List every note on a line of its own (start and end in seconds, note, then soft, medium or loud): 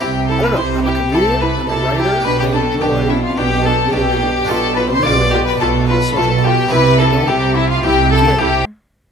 0.00 0.50 C2 medium
0.00 0.47 C3 medium
0.00 0.50 C3 medium
0.00 2.19 C4 medium
0.00 2.20 E4 medium
0.00 0.09 E4 medium
0.00 0.26 G4 medium
0.00 2.20 G4 medium
0.00 0.09 G4 medium
0.00 0.27 G5 loud
0.28 0.38 E4 medium
0.28 0.43 A4 medium
0.28 0.45 A4 medium
0.28 0.43 A5 medium
0.42 0.56 B4 medium
0.42 0.59 B4 medium
0.42 0.57 B5 medium
0.56 1.06 C2 medium
0.56 1.03 C3 medium
0.56 1.07 C3 medium
0.56 0.65 E4 medium
0.56 0.84 C5 medium
0.56 0.85 C5 medium
0.56 0.65 C6 loud
0.84 0.94 E4 medium
0.84 1.12 G4 medium
0.84 1.16 G4 medium
0.84 0.94 G5 loud
1.12 1.62 C2 medium
1.12 1.59 C3 medium
1.12 1.62 C3 medium
1.12 1.22 E4 medium
1.12 1.40 A4 medium
1.12 1.43 A4 medium
1.12 1.41 A5 loud
1.40 1.50 E4 medium
1.40 1.68 B4 medium
1.40 1.69 B4 medium
1.40 1.69 B5 loud
1.68 2.18 C2 medium
1.68 2.18 C3 medium
1.68 2.16 C3 medium
1.68 1.78 E4 medium
1.68 1.96 A4 medium
1.68 1.97 A4 medium
1.68 1.97 A5 medium
1.96 2.06 E4 medium
1.96 2.25 G4 medium
1.96 2.25 G5 loud
2.20 4.42 D4 medium
2.20 4.43 G4 medium
2.25 2.75 B1 medium
2.25 2.71 B2 medium
2.25 2.75 B2 medium
2.25 2.34 D4 medium
2.25 2.30 B4 loud
2.25 2.39 B4 loud
2.25 2.39 B5 loud
2.38 2.52 G4 medium
2.38 2.45 G4 medium
2.38 2.54 G5 loud
2.52 2.61 D4 medium
2.52 2.80 A4 medium
2.52 2.83 A4 medium
2.52 2.61 A5 loud
2.81 3.31 B1 medium
2.81 3.31 B2 medium
2.81 3.28 B2 medium
2.81 2.89 D4 medium
2.81 3.09 G4 medium
2.81 3.12 G4 medium
2.81 2.89 G5 loud
3.08 3.18 D4 medium
3.08 3.23 E4 medium
3.08 3.24 E4 medium
3.08 3.15 E5 medium
3.23 3.37 F4 medium
3.23 3.39 F4 medium
3.23 3.38 F5 medium
3.37 3.87 B1 medium
3.37 3.86 B2 medium
3.37 3.84 B2 medium
3.37 3.46 D4 medium
3.37 3.64 G4 medium
3.37 3.68 G4 loud
3.37 3.64 G5 loud
3.65 3.74 D4 medium
3.65 3.93 A4 medium
3.65 3.92 A4 medium
3.65 3.93 A5 loud
3.93 4.42 B1 medium
3.93 4.42 B2 medium
3.93 4.39 B2 medium
3.93 4.01 D4 medium
3.93 4.50 G4 medium
3.93 4.48 G4 medium
3.93 4.49 G5 loud
4.21 4.29 D4 medium
4.45 6.66 D4 medium
4.45 6.67 F4 medium
4.45 6.68 G4 medium
4.45 4.77 A5 loud
4.49 4.98 B1 medium
4.49 4.95 B2 medium
4.49 4.98 B2 medium
4.49 4.57 F4 medium
4.49 4.76 A4 loud
4.49 4.77 A4 loud
4.76 4.85 F4 medium
4.76 4.90 B4 medium
4.76 4.89 B4 medium
4.76 4.91 B5 loud
4.90 5.05 C5 loud
4.90 4.96 C5 medium
4.90 5.05 C6 loud
5.03 5.54 B1 loud
5.03 5.54 B2 medium
5.03 5.51 B2 medium
5.03 5.13 F4 medium
5.03 5.33 D5 loud
5.03 5.32 D5 medium
5.03 5.14 D6 loud
5.31 5.41 F4 medium
5.31 5.45 G4 medium
5.31 5.47 G4 loud
5.31 5.39 G5 loud
5.46 5.60 B4 medium
5.46 5.54 B5 loud
5.59 6.10 B1 medium
5.59 6.10 B2 medium
5.59 6.07 B2 medium
5.59 5.69 F4 medium
5.59 5.87 A4 medium
5.59 5.69 A4 loud
5.59 5.69 A5 loud
5.88 5.97 F4 medium
5.88 5.96 B4 medium
5.88 6.15 B4 medium
5.88 6.16 B5 loud
6.16 6.66 B1 medium
6.16 6.66 B2 medium
6.16 6.63 B2 medium
6.16 6.25 F4 medium
6.16 6.46 A4 medium
6.16 6.44 A4 medium
6.16 6.45 A5 loud
6.44 6.53 F4 medium
6.44 6.72 G4 medium
6.44 6.73 G4 loud
6.44 6.73 G5 loud
6.68 8.66 C4 medium
6.68 8.66 E4 medium
6.68 8.66 G4 medium
6.68 6.99 B4 loud
6.68 7.01 B4 loud
6.72 7.21 C2 medium
6.72 7.21 C3 loud
6.72 7.19 C3 medium
6.72 6.81 E4 medium
6.72 7.00 B5 loud
7.00 7.08 E4 medium
7.00 7.29 A4 medium
7.00 7.28 A4 medium
7.00 7.28 A5 loud
7.27 7.77 C2 loud
7.27 7.77 C3 loud
7.27 7.74 C3 medium
7.27 7.36 E4 medium
7.27 7.55 G4 medium
7.27 7.56 G4 loud
7.27 7.56 G5 loud
7.56 7.70 E4 medium
7.56 7.64 E4 medium
7.56 7.70 E4 loud
7.56 7.70 E5 loud
7.70 7.84 F4 medium
7.70 7.86 F4 medium
7.70 7.84 F5 loud
7.83 8.33 C2 loud
7.83 8.33 C3 medium
7.83 8.30 C3 medium
7.83 7.92 E4 medium
7.83 8.11 G4 loud
7.83 8.12 G4 loud
7.83 8.11 G5 loud
8.12 8.20 E4 medium
8.12 8.20 A4 medium
8.12 8.40 A4 loud
8.12 8.39 A5 loud
8.39 8.66 C2 medium
8.39 8.66 C3 medium
8.39 8.48 E4 medium
8.39 8.66 G4 medium
8.39 8.66 G4 loud
8.39 8.66 G5 loud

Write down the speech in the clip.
I don't know. I'm a comedian, I'm a writer. I enjoy the more literative alliterative uh, social platforms. I don't So get- Twitter.